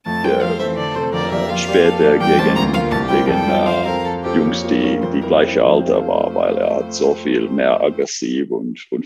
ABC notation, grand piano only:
X:1
M:3/4
L:1/8
Q:1/4=156
K:F
V:1 name="Grand piano"
F,, [A,Ac]2 [A,Ac]2 [A,Ac] | F,, [B,Gd]2 [B,Gd]2 [B,Gd] | E,, [G,Gc] D,, [B,FB] C,, [CEB] | F,, [CFA]2 [CFA]2 [CFA] |
F,, [FB] [_DFB] F,, [EB] [CEB] | [F,,F,CFAf]6- | [F,,F,CFAf]6 |]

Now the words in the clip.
äh, später gegen gegen äh, Jungs, die die gleiche Alter war, weil er hat so viel mehr aggressiv und, und